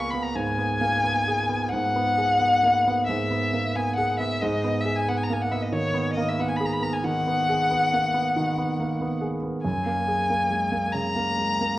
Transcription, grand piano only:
Already playing: C#2 A#3 B3 G#4
0.13 B3
0.35 G#2
0.58 B3
0.81 A#3
1.04 B3
1.28 G#4
1.49 B3
1.73 G#2
1.96 B3
2.18 G#4
2.41 B3
2.63 A#3
2.87 B3
3.09 G#2
3.31 B3
3.53 A#3
3.75 B3
3.98 G#4
4.20 B3
4.42 G#2
4.64 B3
4.85 G#4
5.08 B3
5.30 A#3
5.51 B3
5.72 D#3
5.94 B3
6.17 A#3
6.39 B3
6.61 G#4
6.82 B3
7.04 D#3
7.27 B3
7.49 G#4
7.71 B3
7.94 A#3
8.14 B3
8.37 D#3
8.58 B3
8.80 A#3
9.01 B3
9.21 G#4
9.43 B3
9.65 F#2
9.86 A#3
10.08 G#4
10.30 A#3
10.51 G#3
10.72 A#3
10.94 C#3
11.16 A#3
11.38 G#3
11.61 A#3

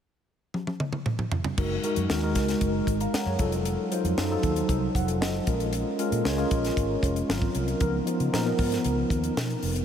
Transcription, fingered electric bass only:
1.58 F#1
1.97 F#2
2.10 D#2
2.36 C#2
2.61 F#1
2.87 G#1
3.13 muted fingered electric bass stroke
3.26 F#2
3.40 F1
4.04 F2
4.17 F#2
4.43 D#2
4.69 C2
4.95 F1
5.21 F#1
5.47 A#1
6.12 A#2
6.25 C#2
6.51 A#1
6.77 G#1
7.03 F1
7.29 G#1
7.55 C2
7.81 C#2
8.20 C#3
8.33 A#2
8.59 G#2
8.85 C#2
9.10 D#2
9.37 B2
9.63 F1

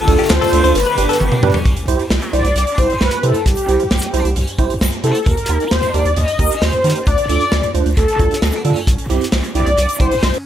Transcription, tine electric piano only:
0.08 D4 F4 A4
0.53 D4 F4 A4
0.64 D4 F4 A4
0.98 D4 G4 B4
1.43 D4 G4 B4
1.88 E4 G4 C5
2.33 E4 G4 C5
2.78 E4 G4 C5
3.23 E4 G4 C5
3.68 E4 G4 C5
4.14 E4 G4 C5
4.59 E4 G4 C5
5.04 E4 G4 C5
5.49 D#4 G4 A#4
5.94 D#4 G4 A#4
6.39 D#4 G4 A#4
6.84 D#4 G4 A#4
7.29 D4 F4 A4
7.74 D4 F4 C5
8.20 D4 F4 A4
8.65 D4 F4 A4
9.10 C4 E4 G4
9.55 C4 E4 G4
10.00 C4 E4 G4

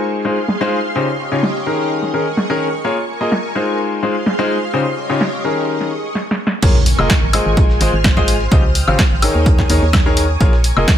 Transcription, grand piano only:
Already playing: G#3 D#4 F4 G#4 C5
0.25 G#3 D#4 F4 G#4 C5
0.61 G#3 D#4 F4 G#4 C5
0.96 C#3 C#4 D#4 F4 G4 C5
1.32 C#3 C#4 D#4 F4 G4 C#5
1.66 D#3 C#4 D#4 G#4 A#4
2.14 D#3 C#4 D#4 G#4 A#4
2.50 D#3 C#4 D#4 G#4 A#4
2.85 A#3 F4 G#4 A#4 C#5
3.21 A#3 F4 G#4 A#4 D#5
3.55 G#3 D#4 F4 G#4 C5
4.03 G#3 D#4 F4 G#4 C5
4.39 G#3 D#4 F4 G#4 C5
4.74 C#3 C#4 D#4 F4 G4 C5
5.10 C#3 C#4 D#4 F4 G4 C#5
5.44 D#3 C#4 D#4 G#4 A#4
6.63 A#3 F4 G#4 A#4 C#5
6.99 A#3 F4 G#4 A#4 D#5
7.34 G#3 F4 G#4 C5 D#5
7.81 G#3 F4 G#4 C5 D#5
8.17 G#3 F4 G#4 C5 D#5
8.52 C#3 F4 G4 C5 D#5
8.88 C#3 F4 G4 C5 F5
9.23 D#3 D#4 G#4 A#4 C#5
9.70 D#3 D#4 G#4 A#4 C#5
10.06 D#3 D#4 G#4 A#4 C#5
10.41 A#3 F4 G#4 A#4 C#5
10.77 A#3 F4 G#4 A#4 D#5

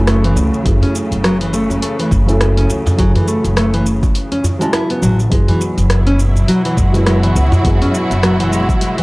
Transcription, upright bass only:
Already playing: F#1
0.36 C#2
0.66 F#1
1.11 F#1
2.11 F#1
2.69 C#2
2.99 F#1
3.44 F#1
5.02 A1
5.32 F#1
5.77 F#1
6.77 F#1
7.35 C#2
7.65 F#1
8.10 F#1

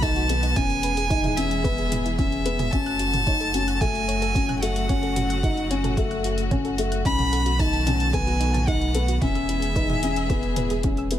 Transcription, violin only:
0.02 A5
0.56 G#5
1.37 E5
2.17 E5
2.71 A5
3.81 G#5
4.62 F#5
7.05 B5
7.60 A5
8.14 G#5
8.68 F#5
9.23 E5

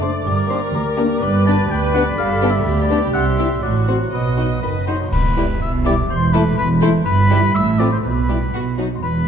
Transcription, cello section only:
Already playing: F#2
0.27 G2
0.75 D2
1.22 G2
1.70 D2
2.18 G2
2.66 D2
3.14 C3
3.63 A2
4.13 B2
4.63 F#2
5.13 E2
5.62 B2
6.10 E2
6.58 E2
7.07 G2
7.55 A2
8.04 B2
8.54 B2
9.03 E2

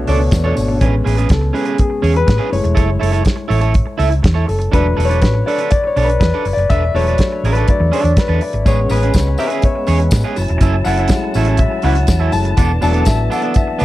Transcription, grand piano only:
Already playing: B2 B3 D4 A4 C#5 D5
0.08 B2 B3 D4 A4 C#5
0.44 B2 B3 D4 A4 C#5
0.81 G#3 B3 C#4
1.33 A4
1.54 G#3 B3 C#4
1.80 G#4
2.16 B4
2.52 G#3 A3 E4 C#5
4.48 A4
4.73 F#3 A3 D4 B4
5.05 C#5
5.21 B4
5.46 D5
5.71 D5
5.87 C#5
6.04 B4
6.20 B4
6.53 D5
6.70 E5
6.94 F#3 A3 D4 C#5
7.52 B4
7.69 F#3 A3 D4 D5
7.94 C#5
8.19 B4
8.42 D5
8.65 G#3 B3 C#4 C#5
8.91 B4
9.39 E5
9.65 C#5
10.84 F#5
11.09 G#3 A3 E4
11.59 E5
11.84 F#5
12.32 G#3 A3 E4 A5
12.81 F#3 A3 D4 A5
13.07 E5
13.32 F#5
13.57 E5

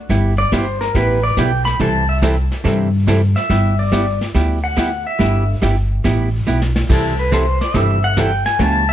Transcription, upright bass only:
0.09 G1
0.52 G1
0.95 A1
1.37 B1
1.80 C2
2.65 G2
3.50 G1
4.35 D2
5.20 G1
5.62 G1
6.05 A1
6.47 B1
6.90 C2
7.74 G1
8.59 C#2

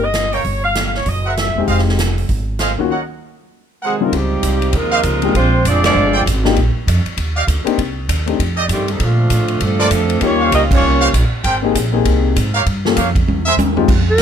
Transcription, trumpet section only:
0.33 A#4 C#5 F5 G5
1.25 A#4 C5 E5 F#5
1.68 G#4 C5 D#5 F5
2.60 G#4 C5 D#5 F5
2.91 A#4 C#5 D#5 F#5
3.83 G#4 A#4 C5 F#5
4.92 G4 C5 D#5 F5
6.13 G#4 C5 D5 G5
7.36 G4 D5 D#5 F5
8.57 G4 A4 D5 D#5
9.80 A4 A#4 C5 D5
10.40 G4 C5 C#5 F5
11.01 G4 C5 C#5 F5
11.44 G#4 A#4 C5 G5
12.54 G4 A#4 C#5 F5
12.96 G4 A#4 C#5 F5
13.46 G#4 A#4 C5 E5

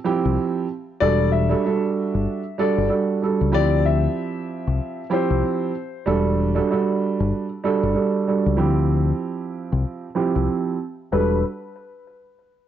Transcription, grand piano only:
0.04 F3 C4 E4 G4
1.00 G3 D4 F#4 A4
1.49 G3 D4 F#4 A4
1.65 G3 D4 F#4 A4
2.58 G3 D4 F#4 A4
2.89 G3 D4 F#4 A4
3.22 G3 D4 F#4 A4
3.52 F3 C4 E4 G4
5.10 F3 C4 E4 G4
6.06 G3 D4 F#4 A4
6.55 G3 D4 F#4 A4
6.70 G3 D4 F#4 A4
7.64 G3 D4 F#4 A4
7.94 G3 D4 F#4 A4
8.27 G3 D4 F#4 A4
8.57 F3 C4 E4 G4
10.15 F3 C4 E4 G4
11.12 G3 D4 F#4 A4

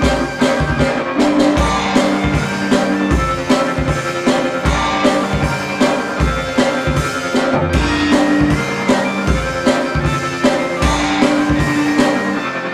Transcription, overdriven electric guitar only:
0.00 F2 C3 F3
0.20 muted overdriven electric guitar stroke
0.39 D#3 A#3 D#4
0.78 A#2 F3 A#3
0.96 F2 C3 F3
1.16 G2 D3 G3
1.55 G2 D3 G3 A#3 D4
1.59 A#4
2.33 G2 D3 G3 A#3 D4 A#4
3.10 F3 C4 F4
3.14 A4
3.87 F3 C4 F4
3.91 A4
4.63 G2 D3 G3 A#3 D4
4.67 A#4
5.40 G2 D3 G3 A#3 D4 A#4
6.17 F3 C4 F4
6.22 A4
6.96 F3 C4 F4
7.01 A4
7.74 G2 D3 G3 A#3 D4
7.79 A#4
8.51 G2 D3 G3 A#3 D4 A#4
9.27 F3 C4 F4 A4
10.02 F3 C4 F4 A4
10.80 G2 D3 G3 A#3 D4
10.84 G4
11.57 G2 D3 G3 A#3 D4 G4
12.35 F2 C3 F3 A3 C4 F4

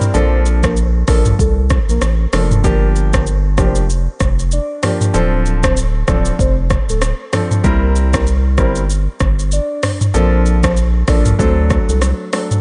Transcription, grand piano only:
Already playing: G3 C4 E4 A#4
0.14 F3 A#3 D4 A4
1.08 F3 A#3 D4 A4
2.33 F3 A#3 D4 A4
2.64 F3 A#3 D4 G4
3.58 F3 A#3 D4 G4
4.83 F3 A#3 D4 G4
5.14 F3 C4 D4 A4
6.08 F3 C4 D4 A4
7.33 F3 C4 D4 A4
7.64 G3 C4 E4 A#4
8.58 G3 C4 E4 A#4
10.14 F3 A#3 D4 A4
11.08 F3 A#3 D4 A4
11.39 F#3 A3 D4 A4
12.33 F#3 A3 D4 A4

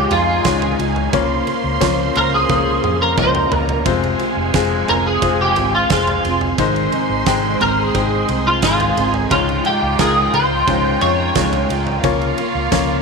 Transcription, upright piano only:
Already playing: G#2 G#3 D#4 F4 C#5
0.45 G#3 D#4 F4 C#5
1.13 C#3 A#3 C#4 F4 C#5
1.80 A#3 C#4 F4 C#5
2.49 A#3 C#4 F4 C5
2.56 C#5
3.18 A#3 C#4 F4 D#5
3.86 C3 G#3 C4 F4 C5
4.55 G#3 C4 F4 G#4
5.22 G#3 C4 F4 C5
5.91 G#3 C4 F4 G#4
6.59 G#2 D#3 G#3 C4 D#4 C5
7.27 G#3 C4 D#4 G5
7.95 G#3 C4 D#4 G5
8.63 G#3 C4 D#4 C5
9.32 G#2 G#3 D#4 F4 C#5
9.99 G#3 D#4 F4 A#4
10.68 G#3 C#4 D#4 F4
11.36 G#3 D#4 F4 C#5
12.04 C#3 A#3 C#4 F4 C#5
12.72 A#3 C#4 F4 C#5

